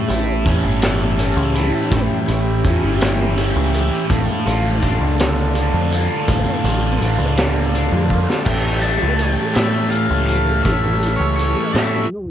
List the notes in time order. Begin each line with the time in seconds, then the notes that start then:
Already playing: A2 C#4 G4 E5 A5
0.08 A1 E4, closed hi-hat
0.45 E2 C#4, kick, closed hi-hat
0.64 G1
0.81 E3, snare, closed hi-hat
1.18 C#4, closed hi-hat
1.37 C#2
1.55 E4, closed hi-hat
1.91 A1 A2 G5, kick, closed hi-hat
2.27 A1 E4, closed hi-hat
2.64 E2 C#4, kick, closed hi-hat
2.83 G1
3.01 E3, snare, closed hi-hat
3.38 C#4, closed hi-hat
3.56 C#2
3.74 E4, closed hi-hat
4.10 A1 A2 D4 A4 F5 A5, kick, closed hi-hat
4.46 A1 F4, closed hi-hat
4.83 A1 D4, kick, closed hi-hat
5.01 C#2
5.19 D3, snare, closed hi-hat
5.55 D4, closed hi-hat
5.73 F2
5.91 F4, closed hi-hat
6.28 A1 A2, kick, closed hi-hat
6.64 A1 F4, closed hi-hat
6.99 A1 D4, closed hi-hat
7.20 C#2
7.36 D3, snare, closed hi-hat
7.74 D4, closed hi-hat
7.92 F2
8.10 F4, kick
8.30 snare
8.46 A1 A2 E3 A3 C#4 G4 A4 C#5 G5 A5, kick, crash
8.81 A5, closed hi-hat
9.02 C#2
9.17 G5, closed hi-hat
9.55 A2 E3 A3 E5, snare, closed hi-hat
9.90 F5, closed hi-hat
10.10 C#2
10.26 F5, closed hi-hat
10.63 A1 A2 E3 A3 E5, kick, closed hi-hat
11.02 closed hi-hat
11.16 C#2 C#5
11.36 C#5, closed hi-hat
11.72 A2 A3 E5, snare, closed hi-hat
11.77 A2 E3